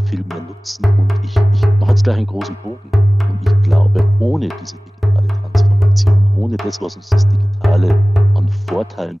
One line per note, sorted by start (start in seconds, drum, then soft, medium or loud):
0.31 darbuka tek medium
0.57 darbuka ka soft
0.84 darbuka dum medium
1.10 darbuka tek medium
1.36 darbuka dum medium
1.50 darbuka ka soft
1.63 darbuka dum medium
1.89 darbuka dum medium
2.02 darbuka ka soft
2.41 darbuka tek medium
2.68 darbuka ka soft
2.93 darbuka dum medium
3.20 darbuka tek medium
3.46 darbuka dum medium
3.72 darbuka dum medium
3.99 darbuka dum medium
4.13 darbuka ka soft
4.25 darbuka ka soft
4.50 darbuka tek medium
4.77 darbuka ka soft
5.03 darbuka dum medium
5.29 darbuka tek soft
5.55 darbuka dum medium
5.69 darbuka ka soft
5.82 darbuka dum medium
6.07 darbuka dum medium
6.21 darbuka ka soft
6.59 darbuka tek medium
6.86 darbuka ka soft
7.12 darbuka dum medium
7.64 darbuka dum medium
7.78 darbuka ka soft
7.90 darbuka dum medium
8.16 darbuka dum medium
8.30 darbuka ka soft
8.68 darbuka tek medium
8.95 darbuka ka soft